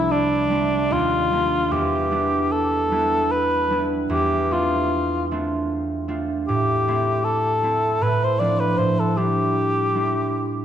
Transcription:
Already playing: C2 G3 A3 C4 D4 E4
0.11 D4
0.50 G3 A3 C4 D4
0.91 D#2 F4
1.32 G3 A#3 D4
1.72 E2 G4
2.11 G3 B3 D4 E4
2.52 A4
2.91 G3 B3 D4 E4
3.31 B4
3.70 G3 B3 D4 E4
4.10 E2 G4
4.51 A3 C4 D4 F4
5.31 A3 C4 D4 F4
6.08 A3 C4 D4 F4
6.48 A2 G4
6.88 A3 C4 E4
7.24 A4
7.63 A3 C4 E4
8.01 A2 B4
8.24 C5
8.39 F3 C4 D4 E4 D5
8.60 B4
8.78 A2 C5
9.00 A4
9.16 G3 C4 D4 E4 G4
9.94 G3 C4 D4 E4

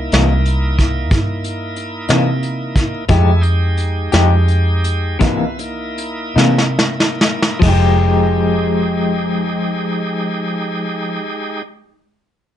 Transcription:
Already playing: A#3 D#4 E4
0.12 C2 C3 E3 A#3 D#4, snare, closed hi-hat
0.45 closed hi-hat
0.79 kick, closed hi-hat
1.11 G2, kick, closed hi-hat
1.44 closed hi-hat
1.76 closed hi-hat
2.09 C3 E3 A#3 D#4, snare, closed hi-hat
2.43 closed hi-hat
2.75 kick, closed hi-hat
3.09 F2 F3 G#3 A3 D#4 E4 G4 G#4, kick, closed hi-hat
3.41 G#3 D#4 G4, closed hi-hat
3.77 closed hi-hat
4.12 F2 F3 G#3 D#4 G4, snare, closed hi-hat
4.48 closed hi-hat
4.84 closed hi-hat
5.19 C2 C3 E3 A#3 B3 D#4 E4 F4, kick, closed hi-hat
5.59 A#3 D#4 E4, closed hi-hat
5.98 closed hi-hat
6.36 C3 E3 A#3 D#4, snare
6.58 snare
6.79 snare
7.00 snare
7.21 snare
7.42 snare
7.60 F1 F3 G#3 D#4 G4, kick, crash
7.65 D#4 G4
8.07 G#3 D#4 G4

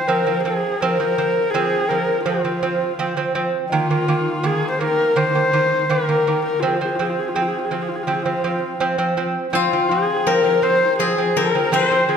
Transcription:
0.08 F3 C4 A#4
0.26 F3 C4
0.44 F3 C4 G#4
0.81 F3 C4 A#4
1.00 F3 C4
1.18 F3 C4
1.50 G#4
1.54 F3 C4
1.89 F3 C4 A#4
2.25 F3 C4 F4
2.45 F3 C4
2.63 F3 C4
2.99 F3 C4
3.17 F3 C4
3.35 F3 C4
3.71 D#3 A#3 F4
3.90 D#3 A#3
4.08 D#3 A#3
4.43 D#3 A#3 G#4
4.70 C5
4.79 D#3 A#3 A#4
5.16 D#3 A#3 C5
5.35 D#3 A#3
5.53 D#3 A#3
5.90 D#3 A#3 A#4
6.09 D#3 A#3
6.27 D#3 A#3
6.45 A#4
6.60 F3 C4 F4
6.67 G#4
6.76 F4
6.81 F3 C4
6.85 G#4
6.96 C4 F4
7.00 F3 G#4
7.10 F4
7.19 G#4
7.29 F4
7.34 F3 C4 G#4
7.42 F4
7.48 G#4
7.58 F4
7.65 G#4
7.71 F3 C4 F4
7.82 G#4
7.89 F4
7.95 G#4
8.03 F3 F4
8.08 C4
8.12 G#4
8.23 F3 C4 F4
8.44 F3 C4
8.80 F3 C4
8.98 F3 C4
9.17 F3 C4
9.53 F3 C4 F4
9.73 F3 C4
9.89 F3 C4 G#4
10.27 F3 C4 A#4
10.43 F3 C4
10.62 F3 C4 C5
10.99 F3 C4 G#4
11.18 F3 C4
11.37 F3 C4 A#4
11.55 F3 C4
11.72 F3 C4 C5
11.91 F3 C4
12.08 F3 C4 G#4

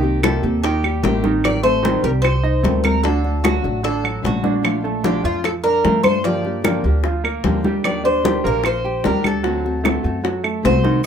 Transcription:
Already playing: C2 D#3 D#4 G4
0.03 A#3 C4 G4, high conga
0.23 C3 D#3 G3 A#3 C4 G4 A4, high bongo, high conga, claves
0.43 D#2 A#3 C4 G4, high bongo, high conga
0.63 D#3 D#4 G4, muted nylon-string guitar stroke, high bongo, high conga
0.84 G3 G4, high bongo, high conga, claves
1.02 A1 C3 D#3 A#3 C4 G4, high bongo, low bongo, high conga
1.22 D#3 A#3 C4 D#4 G4, high bongo, high conga
1.44 D#3 G3 C4 D5, high bongo, high conga, claves
1.63 G3 A3 C4 A4 C5, high conga
1.83 D#3 G3 C4 D#4, high bongo, high conga
2.03 C2 G3 C4 G4 A#4, high conga
2.22 C5, muted nylon-string guitar stroke, high bongo, high conga, claves
2.44 D#4 D#5, high conga
2.63 D2 D#3 G3 A3 C4 A4, high bongo, low bongo, high conga
2.84 G3 C4 A#4, high conga, claves
3.03 D3 A3 D4 F#4 A4, high bongo, high conga
3.23 A3 D4 F#4, high conga
3.43 D3 F#3 A3 D4 F#4, high bongo, high conga, claves
3.62 A1 A3 D4 F#4, high bongo, high conga
3.83 D3 D4 A4, muted nylon-string guitar stroke, high bongo, high conga
4.04 F#3 F#4, high bongo, high conga, claves
4.22 A#1 D3 A3 D4 F#4, high bongo, low bongo, high conga
4.26 F#4
4.43 D3 A3 D4 F#4, high bongo, high conga
4.62 F3 A3 D4 F4, high bongo, high conga, claves
4.82 A3 D4 F4 A4, high conga
5.03 D3 F3 A3 D4 F4 G4, high bongo, high conga
5.23 F2 F3 A3 D4 F4, high conga
5.44 A4, muted nylon-string guitar stroke, high bongo, high conga, claves
5.64 D4 A#4 D5, high conga
5.84 G2 F3 A3 D4 F4 A4, high bongo, low bongo, high conga
6.03 A3 D4 F4 C5, high conga, claves
6.24 D3 F3 A#3 D4 F4 G4 D5, high bongo, high conga
6.45 A#3 D4 G4, high conga
6.64 D3 F3 A#3 D4 G4 A#4, high bongo, high conga, claves
6.84 D2 A#3 D4 G4, high bongo, high conga
7.04 F3 F4, muted nylon-string guitar stroke, high bongo, high conga
7.24 A#3 A#4, high bongo, high conga, claves
7.44 D#2 D3 F3 A#3 D4 G4, high bongo, low bongo, high conga
7.64 G3 A#3 D4 G4, high bongo, high conga
7.84 D#3 G3 D4 G4 D5, high bongo, high conga, claves
8.04 G3 D4 G4 C5 D5, high conga
8.24 D#3 G3 D4 G4, high bongo, high conga
8.44 A#1 G3 A#3 D4 G4 A#4, high conga
8.64 C5, muted nylon-string guitar stroke, high bongo, high conga, claves
8.84 G4 G5, high conga
9.04 D2 D#3 G3 D4 G4 A#4 D5, high bongo, low bongo, high conga
9.24 G3 D4 G4 A4, high conga, claves
9.43 D3 F#3 A3 C4 F#4, high bongo, high conga
9.47 F#4
9.65 A3 C4 F#4, high conga
9.83 D3 A3 C4 F#4 A4, high bongo, high conga, claves
10.03 F#2 A3 C4 F#4, high bongo, high conga
10.24 F#3 F#4, muted nylon-string guitar stroke, high bongo, high conga
10.44 A3 A4, high bongo, high conga, claves
10.63 C2 D3 A3 C4 F#4 C5, high bongo, low bongo, high conga
10.84 D#3 A3 C4 D#4 F#4, high bongo, high conga

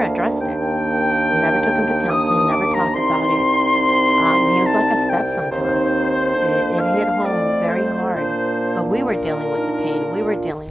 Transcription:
Already playing: D2 A#3 D4 F5
0.40 D#2 A#3 D4 G5
2.10 A#3 D4 D#6
2.50 D6
2.71 A#5
2.94 C2 C4 D#4 C6
4.65 A5
5.09 G5
5.51 D#2 C4 D#4 C5
6.36 F2 A#3 D4
6.79 F5
7.23 F2 A3 C4 D5
7.69 C5
8.15 A#2 A#3 D4 C5
9.10 D4 A#4
9.57 D#4
10.04 F4

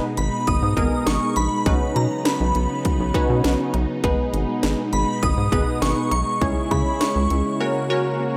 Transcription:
Already playing: B2 G#3 D#4
0.03 D#4
0.17 G#1 G#3 B5, closed hi-hat
0.33 B3
0.47 G#1 D#4 D#6, kick, closed hi-hat
0.62 G#2 G#3
0.77 G#1 B3 D#4 G#4 A#4 D#6, kick, closed hi-hat
0.92 D#4
1.07 G#1 G#3 C#6, snare, closed hi-hat
1.22 B3
1.36 A#1 D#4 B5, closed hi-hat
1.51 G#3
1.66 B1 C#3 B3 C#4 D#4 F#4 B4, kick, closed hi-hat
1.81 C#4
1.96 B2 F#3 A#5, closed hi-hat
2.11 B3
2.25 C#4 B5, snare, closed hi-hat
2.40 B1 F#3
2.55 B1 B3, closed hi-hat
2.70 C#4
2.85 F#3, kick, closed hi-hat
3.00 B1 B3
3.14 C#4 D#4 F#4 B4, kick, closed hi-hat
3.30 B2 F#3
3.44 B1 B3, snare, closed hi-hat
3.59 C#4
3.74 B1 F#3, closed hi-hat, cowbell
3.89 B3
4.04 G#1 B2 G#3 B3 D#4 G#4 B4, kick, closed hi-hat
4.19 B3
4.33 G#1 D#4, closed hi-hat
4.48 G#3
4.63 G#1 B3, snare, closed hi-hat
4.78 D#4
4.93 G#1 G#3 B5, closed hi-hat
5.08 B3
5.23 G#1 D#4 D#6, kick, closed hi-hat
5.38 G#2 G#3
5.52 G#1 B3 D#4 G#4 B4 D#6, kick, closed hi-hat
5.67 D#4
5.82 G#1 G#3 C#6, snare, closed hi-hat
5.97 B3
6.11 B1 D#4 C#6, closed hi-hat, cowbell
6.27 G#3
6.41 C#2 C#3 C#4 E4 G#4 C#5, kick, closed hi-hat
6.56 E4
6.71 C#3 G#3 B5, kick, closed hi-hat, cowbell
6.86 C#4
7.01 E4 C#6, snare, closed hi-hat
7.16 C#2 G#3
7.30 C#2 C#4, closed hi-hat
7.46 E4
7.60 A#3 C#4 F#4 A#4 C#5
7.75 C#4
7.90 C#4 F#4 A#4 C#5
8.05 A#3
8.20 C#4

